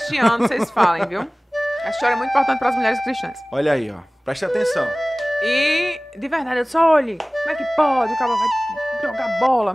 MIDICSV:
0, 0, Header, 1, 2, 480
1, 0, Start_track
1, 0, Tempo, 729040
1, 528, Time_signature, 2, 2, 24, 8
1, 3415, Tempo, 718563
1, 6275, End_track
2, 0, Start_track
2, 0, Title_t, "Dizi"
2, 0, Program_c, 0, 73
2, 1007, Note_on_c, 0, 74, 72
2, 1174, Note_on_c, 0, 76, 72
2, 1184, Note_off_c, 0, 74, 0
2, 1316, Note_on_c, 0, 81, 80
2, 1326, Note_off_c, 0, 76, 0
2, 1438, Note_off_c, 0, 81, 0
2, 1438, Note_on_c, 0, 81, 53
2, 1474, Note_on_c, 0, 79, 82
2, 1484, Note_off_c, 0, 81, 0
2, 1717, Note_off_c, 0, 79, 0
2, 1721, Note_on_c, 0, 79, 73
2, 2180, Note_off_c, 0, 79, 0
2, 2938, Note_on_c, 0, 71, 68
2, 3104, Note_on_c, 0, 74, 80
2, 3114, Note_off_c, 0, 71, 0
2, 3259, Note_on_c, 0, 76, 87
2, 3269, Note_off_c, 0, 74, 0
2, 3370, Note_off_c, 0, 76, 0
2, 3370, Note_on_c, 0, 76, 53
2, 3419, Note_on_c, 0, 74, 77
2, 3429, Note_off_c, 0, 76, 0
2, 3894, Note_off_c, 0, 74, 0
2, 4846, Note_on_c, 0, 74, 73
2, 4996, Note_on_c, 0, 76, 73
2, 5006, Note_off_c, 0, 74, 0
2, 5150, Note_on_c, 0, 79, 80
2, 5160, Note_off_c, 0, 76, 0
2, 5322, Note_on_c, 0, 81, 87
2, 5332, Note_off_c, 0, 79, 0
2, 5475, Note_on_c, 0, 83, 94
2, 5485, Note_off_c, 0, 81, 0
2, 5639, Note_on_c, 0, 81, 84
2, 5649, Note_off_c, 0, 83, 0
2, 5745, Note_off_c, 0, 81, 0
2, 5745, Note_on_c, 0, 81, 53
2, 5794, Note_off_c, 0, 81, 0
2, 5798, Note_on_c, 0, 74, 70
2, 6029, Note_off_c, 0, 74, 0
2, 6045, Note_on_c, 0, 76, 82
2, 6275, Note_off_c, 0, 76, 0
2, 6275, End_track
0, 0, End_of_file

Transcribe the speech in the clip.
chiando, vocês falem, viu? A história é muito importante para as mulheres cristãs. Olha aí, ó. Preste atenção. E, de verdade, eu só olhe, como é que pode? O cara vai jogar bola,